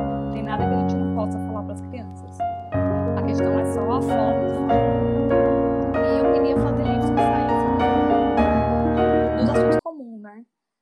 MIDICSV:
0, 0, Header, 1, 2, 480
1, 0, Start_track
1, 0, Key_signature, 6, "major"
1, 0, Tempo, 723764
1, 397, Time_signature, 3, 2, 24, 8
1, 1357, Tempo, 684932
1, 2797, Tempo, 616650
1, 5677, Tempo, 584795
1, 7312, End_track
2, 0, Start_track
2, 0, Title_t, "Grand piano"
2, 0, Program_c, 0, 0
2, 0, Note_on_c, 0, 37, 37
2, 0, Note_on_c, 0, 56, 33
2, 0, Note_on_c, 0, 61, 31
2, 0, Note_on_c, 0, 71, 29
2, 0, Note_on_c, 0, 77, 67
2, 40, Control_c, 0, 64, 127
2, 335, Note_off_c, 0, 77, 0
2, 346, Note_on_c, 0, 80, 42
2, 375, Note_off_c, 0, 37, 0
2, 376, Note_off_c, 0, 56, 0
2, 377, Note_off_c, 0, 61, 0
2, 378, Note_off_c, 0, 71, 0
2, 386, Note_on_c, 0, 42, 33
2, 388, Note_on_c, 0, 54, 29
2, 394, Note_on_c, 0, 70, 29
2, 396, Note_on_c, 0, 78, 57
2, 398, Note_on_c, 0, 61, 29
2, 400, Note_off_c, 0, 80, 0
2, 411, Control_c, 0, 64, 0
2, 549, Control_c, 0, 64, 127
2, 1357, Note_off_c, 0, 78, 0
2, 1603, Note_on_c, 0, 77, 50
2, 1815, Note_off_c, 0, 42, 0
2, 1816, Note_off_c, 0, 54, 0
2, 1819, Note_off_c, 0, 70, 0
2, 1821, Note_off_c, 0, 61, 0
2, 1830, Note_on_c, 0, 75, 61
2, 1843, Note_on_c, 0, 42, 45
2, 1846, Note_off_c, 0, 77, 0
2, 1863, Control_c, 0, 64, 0
2, 1959, Control_c, 0, 64, 127
2, 1959, Note_on_c, 0, 49, 32
2, 2068, Note_on_c, 0, 58, 34
2, 2142, Note_off_c, 0, 49, 0
2, 2183, Note_on_c, 0, 61, 33
2, 2255, Note_off_c, 0, 58, 0
2, 2294, Note_on_c, 0, 73, 63
2, 2295, Note_off_c, 0, 75, 0
2, 2304, Note_on_c, 0, 66, 49
2, 2304, Note_on_c, 0, 70, 46
2, 2373, Note_off_c, 0, 61, 0
2, 2411, Note_on_c, 0, 61, 37
2, 2545, Note_on_c, 0, 58, 36
2, 2621, Note_off_c, 0, 61, 0
2, 2671, Note_on_c, 0, 49, 36
2, 2747, Note_off_c, 0, 58, 0
2, 2769, Note_off_c, 0, 66, 0
2, 2769, Note_off_c, 0, 70, 0
2, 2787, Note_on_c, 0, 78, 65
2, 2789, Note_off_c, 0, 73, 0
2, 2796, Note_on_c, 0, 70, 54
2, 2798, Note_on_c, 0, 58, 40
2, 2800, Note_on_c, 0, 73, 51
2, 2871, Note_off_c, 0, 49, 0
2, 2926, Note_on_c, 0, 61, 42
2, 2998, Note_off_c, 0, 58, 0
2, 3040, Note_on_c, 0, 66, 34
2, 3116, Note_off_c, 0, 61, 0
2, 3153, Note_on_c, 0, 61, 33
2, 3229, Note_off_c, 0, 66, 0
2, 3243, Note_off_c, 0, 42, 0
2, 3246, Note_off_c, 0, 70, 0
2, 3248, Note_off_c, 0, 73, 0
2, 3257, Note_on_c, 0, 77, 72
2, 3265, Note_on_c, 0, 70, 57
2, 3265, Note_on_c, 0, 73, 56
2, 3271, Note_on_c, 0, 34, 48
2, 3272, Note_off_c, 0, 78, 0
2, 3273, Note_off_c, 0, 61, 0
2, 3292, Control_c, 0, 64, 0
2, 3382, Note_on_c, 0, 41, 32
2, 3406, Control_c, 0, 64, 127
2, 3493, Note_on_c, 0, 58, 35
2, 3578, Note_off_c, 0, 41, 0
2, 3618, Note_on_c, 0, 61, 36
2, 3696, Note_off_c, 0, 58, 0
2, 3716, Note_off_c, 0, 70, 0
2, 3716, Note_off_c, 0, 73, 0
2, 3734, Note_on_c, 0, 73, 71
2, 3741, Note_on_c, 0, 70, 49
2, 3743, Note_off_c, 0, 77, 0
2, 3744, Note_on_c, 0, 65, 50
2, 3821, Note_off_c, 0, 61, 0
2, 3859, Note_on_c, 0, 61, 38
2, 3987, Note_on_c, 0, 58, 36
2, 4065, Note_off_c, 0, 61, 0
2, 4114, Note_on_c, 0, 41, 39
2, 4189, Note_off_c, 0, 58, 0
2, 4206, Note_off_c, 0, 70, 0
2, 4208, Note_off_c, 0, 65, 0
2, 4230, Note_on_c, 0, 75, 80
2, 4234, Note_off_c, 0, 73, 0
2, 4236, Note_on_c, 0, 58, 45
2, 4242, Note_on_c, 0, 70, 62
2, 4312, Note_off_c, 0, 41, 0
2, 4355, Note_on_c, 0, 61, 47
2, 4432, Note_off_c, 0, 58, 0
2, 4456, Note_off_c, 0, 70, 0
2, 4459, Note_on_c, 0, 77, 59
2, 4465, Note_on_c, 0, 74, 46
2, 4467, Note_on_c, 0, 70, 47
2, 4468, Note_on_c, 0, 65, 40
2, 4476, Note_off_c, 0, 75, 0
2, 4550, Note_off_c, 0, 61, 0
2, 4588, Note_on_c, 0, 61, 41
2, 4665, Note_off_c, 0, 65, 0
2, 4686, Note_off_c, 0, 34, 0
2, 4710, Note_on_c, 0, 34, 57
2, 4714, Note_off_c, 0, 61, 0
2, 4736, Control_c, 0, 64, 0
2, 4827, Note_on_c, 0, 41, 36
2, 4839, Control_c, 0, 64, 127
2, 4920, Note_off_c, 0, 74, 0
2, 4921, Note_off_c, 0, 70, 0
2, 4939, Note_on_c, 0, 78, 73
2, 4948, Note_off_c, 0, 77, 0
2, 4952, Note_on_c, 0, 58, 40
2, 5026, Note_off_c, 0, 41, 0
2, 5075, Note_on_c, 0, 62, 39
2, 5149, Note_off_c, 0, 58, 0
2, 5188, Note_on_c, 0, 80, 81
2, 5191, Note_off_c, 0, 78, 0
2, 5197, Note_on_c, 0, 74, 64
2, 5200, Note_on_c, 0, 68, 44
2, 5200, Note_on_c, 0, 77, 65
2, 5271, Note_off_c, 0, 62, 0
2, 5315, Note_on_c, 0, 62, 46
2, 5393, Note_off_c, 0, 68, 0
2, 5422, Note_off_c, 0, 74, 0
2, 5424, Note_off_c, 0, 77, 0
2, 5432, Note_on_c, 0, 82, 84
2, 5435, Note_off_c, 0, 80, 0
2, 5441, Note_on_c, 0, 58, 47
2, 5510, Note_off_c, 0, 62, 0
2, 5557, Note_on_c, 0, 41, 47
2, 5630, Note_off_c, 0, 58, 0
2, 5672, Note_on_c, 0, 78, 96
2, 5673, Note_off_c, 0, 82, 0
2, 5679, Note_on_c, 0, 70, 63
2, 5681, Note_on_c, 0, 74, 67
2, 5682, Note_on_c, 0, 58, 50
2, 5750, Note_off_c, 0, 41, 0
2, 5805, Note_on_c, 0, 62, 52
2, 5877, Note_off_c, 0, 58, 0
2, 5907, Note_off_c, 0, 70, 0
2, 5909, Note_off_c, 0, 74, 0
2, 5920, Note_on_c, 0, 77, 63
2, 5921, Note_off_c, 0, 78, 0
2, 5931, Note_on_c, 0, 68, 41
2, 6000, Note_off_c, 0, 62, 0
2, 6043, Note_on_c, 0, 62, 41
2, 6125, Note_off_c, 0, 68, 0
2, 6133, Note_off_c, 0, 34, 0
2, 6147, Note_on_c, 0, 80, 98
2, 6152, Note_on_c, 0, 39, 60
2, 6155, Note_on_c, 0, 75, 75
2, 6169, Note_off_c, 0, 62, 0
2, 6170, Note_off_c, 0, 77, 0
2, 6188, Control_c, 0, 64, 0
2, 6288, Note_on_c, 0, 46, 45
2, 6332, Control_c, 0, 64, 127
2, 6421, Note_on_c, 0, 58, 48
2, 6485, Note_off_c, 0, 46, 0
2, 6538, Note_on_c, 0, 63, 48
2, 6610, Note_off_c, 0, 58, 0
2, 6613, Note_off_c, 0, 75, 0
2, 6636, Note_on_c, 0, 78, 76
2, 6642, Note_off_c, 0, 80, 0
2, 6642, Note_on_c, 0, 75, 61
2, 6647, Note_on_c, 0, 70, 56
2, 6650, Note_on_c, 0, 66, 50
2, 6726, Note_off_c, 0, 63, 0
2, 6769, Note_on_c, 0, 63, 43
2, 6840, Note_off_c, 0, 66, 0
2, 6884, Note_on_c, 0, 58, 42
2, 6959, Note_off_c, 0, 63, 0
2, 7001, Note_on_c, 0, 46, 43
2, 7074, Note_off_c, 0, 58, 0
2, 7085, Note_off_c, 0, 75, 0
2, 7087, Note_off_c, 0, 70, 0
2, 7106, Note_on_c, 0, 75, 80
2, 7113, Note_on_c, 0, 58, 57
2, 7114, Note_off_c, 0, 78, 0
2, 7115, Note_on_c, 0, 66, 62
2, 7116, Note_on_c, 0, 70, 60
2, 7190, Note_off_c, 0, 46, 0
2, 7228, Note_on_c, 0, 63, 57
2, 7304, Note_off_c, 0, 58, 0
2, 7312, Note_off_c, 0, 39, 0
2, 7312, Note_off_c, 0, 63, 0
2, 7312, Note_off_c, 0, 66, 0
2, 7312, Note_off_c, 0, 70, 0
2, 7312, Note_off_c, 0, 75, 0
2, 7312, End_track
0, 0, End_of_file